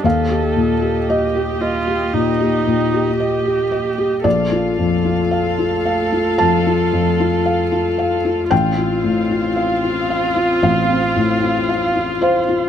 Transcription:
<<
  \new Staff \with { instrumentName = "Viola" } { \time 4/4 \key bes \major \tempo 4 = 57 a'4 g'8 f'8 ees'4 g'4 | a'1 | f'1 | }
  \new Staff \with { instrumentName = "Felt piano" } { \time 4/4 \key bes \major << { f''4 ees''2~ ees''8 r8 | d''2 a''2 | g''2 f''4. c''8 | } \\ { ees,16 g'16 bes,16 g'8 g'16 ees''16 g'16 bes,16 g'16 bes,16 g'16 ees''16 g'16 ees''16 g'16 | bes,,16 f'16 f,16 f'16 f''16 f'16 f''16 f'16 f,16 f'16 f,16 f'16 f''16 f'16 f''16 f'16 | a,,16 f'16 a,16 f'16 f''16 f'16 f''16 f'16 a,,16 c'16 a,16 f'16 f''16 f'16 f''16 f'16 | } >> }
  \new Staff \with { instrumentName = "String section" } { \time 4/4 \key bes \major <bes g' ees''>1 | <a f' f''>1 | <c' f' f''>1 | }
>>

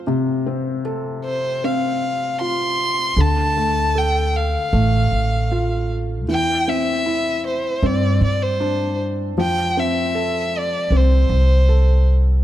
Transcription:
<<
  \new Staff \with { instrumentName = "Violin" } { \time 4/4 \key f \major \tempo 4 = 77 r4. c''8 f''4 c'''4 | a''4 g''8 f''2 r8 | g''8 e''4 c''8 d''8 d''16 c''8. r8 | g''8 e''4 d''8 c''4. r8 | }
  \new Staff \with { instrumentName = "Felt piano" } { \time 4/4 \key f \major <c f'>8 c'8 a'4 c'4 f'4 | d8 a8 a'4 a4 f'4 | e8 c'8 e'4 c'4 d'4 | f8 c'8 a'4 c'4 a'4 | }
  \new Staff \with { instrumentName = "Upright bass" } { \clef bass \time 4/4 \key f \major r1 | d,2 a,,8 a,,4. | e,2 g,8 g,4. | f,2 c,8 c,4. | }
>>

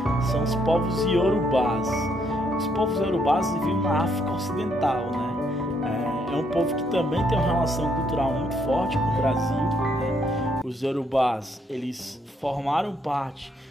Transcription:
<<
  \new Staff \with { instrumentName = "Grand piano" } { \time 4/4 \key b \dorian \tempo 4 = 68 << { cis'''8 r4. <a'' d''' cis''''>2 | b''8 r2. r8 | a''8 r4. a''8 r8 <c''' d''' b'''>4 | } \\ { r16 d''16 a''16 cis'''16 a'16 d''16 a''16 cis'''16 d''16 cis'''16 a''16 cis'''16 a'16 d''16 a''16 cis'''16 | r16 d''16 fis''16 b''16 fis'16 d''16 fis''16 b''16 d''16 b''16 fis''16 b''16 fis'16 d''16 fis''16 b''16 | r16 d''16 e''16 a''16 e'16 d''16 e''16 a''16 r16 c''16 g''16 a''16 g'16 c''16 g''16 a''16 | } >> }
  \new Staff \with { instrumentName = "Grand piano" } { \time 4/4 \key b \dorian \tuplet 3/2 { b,,8 a8 d'8~ d'8 d'8 a8 fis,8 a8 d'8~ d'8 d'8 a8 } | \tuplet 3/2 { g,8 b8 d'8~ d'8 d'8 b8 d8 b8 d'8~ d'8 d'8 b8 } | \tuplet 3/2 { b,,8 b8 d'8~ d'8 d'8 b8 a,,8 c'8 d'8~ d'8 d'8 c'8 } | }
>>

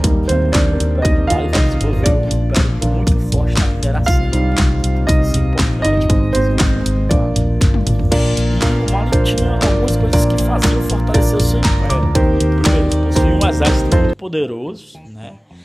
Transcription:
<<
  \new Staff \with { instrumentName = "Upright piano" } { \time 4/4 \key bes \mixolydian \tempo 4 = 119 << { r8 <c' c''>8 <d' d''>4 <ees' ees''>8 <f' f''>8 <ees' ees''>4 | <d' d''>2. r4 | <f' f''>4. r8 <ees' ees''>4 r8 <ees' ees''>8~ | <ees' ees''>8 <c' c''>4. d''4. r8 |
r1 | r2. bes''8 d'''8~ | d'''8 r2. r8 | } \\ { r1 | r1 | r1 | r1 |
<d' f' bes' d''>4 <d' f' bes' f''>4 <d' f' bes' c''>4 <d' f' bes' d''>4 | <d' f' bes' d''>4 <d' f' bes' d''>4 <d' f' bes' d''>4 r4 | <ees' g' bes' c''>4 <ees' g' bes' d''>4 <ees' g' bes' c''>4 <ees' g' bes' c''>8 <ees' f' a' c''>8 | } >> }
  \new Staff \with { instrumentName = "Upright piano" } { \time 4/4 \key bes \mixolydian <g bes ees'>8 r2. r8 | r4. <f bes d'>4. r4 | r8 <g c' ees'>4. r2 | <aes c' ees'>4. r8 <f bes d'>4. r8 |
bes,4. r2 r8 | bes,4. r2 r8 | ees4. r2 r8 | }
  \new Staff \with { instrumentName = "Tonewheel organ" } { \time 4/4 \key bes \mixolydian <ees g' bes'>1 | <bes d' f'>1 | <c c' ees' g'>1 | <aes ees'>2 <f bes d'>2 |
<f bes d'>1~ | <f bes d'>1 | <ees bes c' g'>2.~ <ees bes c' g'>8 <f ees' a'>8 | }
  \new Staff \with { instrumentName = "Fingered electric bass" } { \clef bass \time 4/4 \key bes \mixolydian ees,8 ees,8 ees,8 ees,8 ees,8 ees,8 c,8 aes,,8 | bes,,8 bes,,8 bes,,8 bes,,8 bes,,8 bes,,8 g,,8 bes,,8 | c,8 c,8 c,8 c,8 c,8 c,8 bes,,8 g,,8 | aes,,8 aes,,8 aes,,8 aes,,8 bes,,8 bes,,8 g,,8 aes,,8 |
bes,,8 bes,,8 bes,,8 bes,,8 bes,,8 bes,,8 g,,8 a,,8 | bes,,8 bes,,8 bes,,8 bes,,8 bes,,8 bes,,8 g,,8 d,8 | ees,8 ees,8 ees,8 ees,8 ees,8 ees,8 c,8 f,8 | }
  \new DrumStaff \with { instrumentName = "Drums" } \drummode { \time 4/4 <hh bd>8 hh8 <hc hh bd sn>8 hh8 <hh bd>8 <hh tomfh>8 <hc hh bd sn>8 hh16 tomfh16 | <hh bd>8 hh8 <hc hh bd sn>8 hh8 <hh bd>8 <hh tomfh>8 <hc hh bd sn>8 hh16 tomfh16 | <hh bd>8 hh8 <hc hh bd sn>8 hh8 <hh bd>8 <hh tomfh>8 <hc hh bd sn>8 hh16 tomfh16 | <hh bd>8 hh8 <hc hh bd sn>8 hh8 <hh bd>8 <hh tomfh>8 <hh bd sn>16 tommh16 <hh toml>16 tomfh16 |
<cymc hh bd>8 hh8 <hc hh bd sn>8 hh8 <hh bd>8 <hh tomfh>8 <hc hh bd sn>8 hh16 tomfh16 | <hh bd>8 hh8 <hc hh bd sn>8 hh8 <hh bd>8 <hh tomfh>8 <hc hh bd sn>8 hh16 tomfh16 | <hh bd>8 hh8 <hc hh bd sn>8 hh8 <hh bd>8 <hh tomfh>8 <hc hh bd sn>8 <hh bd>16 tomfh16 | }
>>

